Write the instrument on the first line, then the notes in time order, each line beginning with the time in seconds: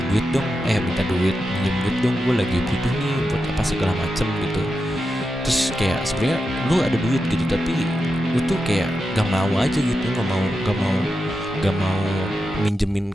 overdriven electric guitar
Already playing: E2 B2 E3
0.12 E2 B2 E3
0.38 E2 B2 E3
0.64 E2 B2 E3
0.89 B2 F#3 B3
1.14 B2 F#3 B3
1.39 B2 F#3 B3
1.65 B2 F#3 B3
1.90 B2 F#3 B3
2.16 B2 F#3 B3
2.41 B2 F#3 B3
2.66 B2 F#3 B3
2.92 G#2 D#3 G#3
3.17 G#2 D#3 G#3
3.43 G#2 D#3 G#3
3.69 G#2 D#3 G#3
3.94 G#2 D#3 G#3
4.19 G#2 D#3 G#3
4.45 G#2 D#3 G#3
4.71 G#2 D#3 G#3
4.96 C3 G3 C4
5.21 C3 G3 C4
5.46 C3 G3 C4
5.70 C3 G3 C4
5.96 C3 G3 C4
6.22 C3 G3 C4
6.46 C3 G3 C4
6.73 C3 G3 C4
6.97 E2 B2 E3
7.23 E2 B2 E3
7.48 E2 B2 E3
7.74 E2 B2 E3
7.99 E2 B2 E3
8.24 E2 B2 E3
8.50 E2 B2 E3
8.75 E2 B2 E3
8.99 B2 F#3 B3
9.25 B2 F#3 B3
9.50 B2 F#3 B3
9.76 B2 F#3 B3
10.00 B2 F#3 B3
10.27 B2 F#3 B3
10.53 B2 F#3 B3
10.78 B2 F#3 B3
11.03 G#2 D#3 G#3
11.28 G#2 D#3 G#3
11.54 G#2 D#3 G#3
11.78 G#2 D#3 G#3
12.04 G#2 D#3 G#3
12.29 G#2 D#3 G#3
12.55 G#2 D#3 G#3